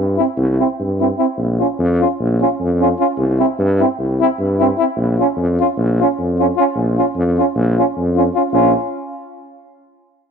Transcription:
Already playing: G2
0.17 C4 E4
0.37 C2
0.59 C4 E4
0.79 G2
1.00 C4 E4
1.18 C4 E4
1.37 A#1
1.59 C#4 F4
1.79 F2
2.00 C#4 F4
2.19 A#1
2.41 C#4 F4
2.60 F2
2.81 C#4 F4
2.99 C#4 F4
3.17 C2
3.39 C4 E4
3.59 G2
3.80 C4 E4
3.99 C2
4.21 C4 E4
4.39 G2
4.59 C4 E4
4.78 C4 E4
4.96 A#1
5.18 C#4 F4
5.37 F2
5.60 C#4 F4
5.77 A#1
6.00 C#4 F4
6.19 F2
6.39 C#4 F4
6.57 C#4 F4
6.75 A#1
6.98 C#4 F4
7.16 F2
7.38 C#4 F4
7.56 A#1
7.78 C#4 F4
7.97 F2
8.16 C#4 F4
8.35 C#4 F4
8.52 A#1 C#4 F4

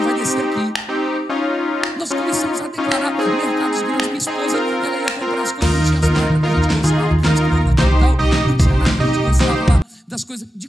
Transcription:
Already playing: C4 D#4 G4
0.75 finger snap
0.89 C4 D#4 G4
1.29 C#4 D#4 F4
1.83 finger snap
2.11 C#4 D#4 F4
2.78 C#4 D#4 F4
2.92 finger snap
3.19 C4 D#4 G#4
4.00 finger snap
4.27 C4 D#4 G#4
4.54 C4 F4 A#4
5.08 finger snap
5.21 C4 F4 A#4
5.62 D#2 D#4 F4 A#4, snare, crash
6.02 D#2 D#4 F4 A#4
6.16 muted fingered electric bass stroke, snare
6.30 D#3
6.43 D#4 F4 A#4
6.57 D#2
6.70 snare
6.84 D#3 D#4 F4 G#4
7.11 D#2
7.24 D#3 D#4 F4 A#4, snare
7.51 D#2
7.65 B1
7.78 C2 D#4 G4 C5, snare
8.19 C2 D#4 G4 D#5
8.32 muted fingered electric bass stroke, snare
8.46 C3
8.59 D#4 G4 C5, kick
8.73 C2
8.86 muted fingered electric bass stroke, snare
9.00 C3 D#4 G4 D#5
9.27 C2
9.40 D#4 G4 C5, snare
9.68 C2, kick

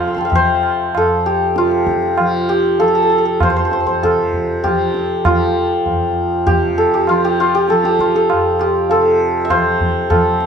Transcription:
Already playing: F2 C3 F3 F4 G4 A4 C5
0.00 tabla na
0.07 E6 F6
0.14 A5 C6, tabla ke
0.21 G5
0.25 F5
0.30 F3 E5, tabla tin, tabla ge
0.35 C5
0.63 tabla na
0.95 F2 A4, tabla na
1.26 G4
1.56 C3 F4, tabla te
1.71 tabla te
1.87 tabla ke
2.02 tabla te
2.18 F3, tabla na
2.49 G4
2.79 F3 A4, tabla tin
2.88 A4
2.95 A4
3.02 A4
3.10 A4
3.18 A4
3.25 A4
3.40 F2 C5, tabla na, tabla ge
3.50 C5
3.56 C5
3.65 C5
3.71 C5, tabla te
3.80 C5
3.86 C5, tabla ge
4.03 C3 A4, tabla na, tabla ge
4.33 tabla ge
4.64 F3 G4, tabla na, tabla ge
4.94 tabla te
5.25 F3 F4, tabla na, tabla ge
5.86 F2, tabla tin, tabla ge
6.47 C3 G4, tabla tin, tabla ge
6.78 A4
6.94 G4
7.07 F3 F4, tabla na
7.25 G4
7.40 F4
7.55 G4
7.68 F3 A4, tabla te
7.84 G4, tabla te
7.99 F4, tabla ke
8.15 A4, tabla te
8.30 F2, tabla na
8.59 G4, tabla na
8.90 C3 A4, tabla tin
9.45 E5
9.50 F3 C5, tabla na, tabla ge
9.80 tabla ge
10.10 F3 A4, tabla na, tabla ge
10.40 tabla te

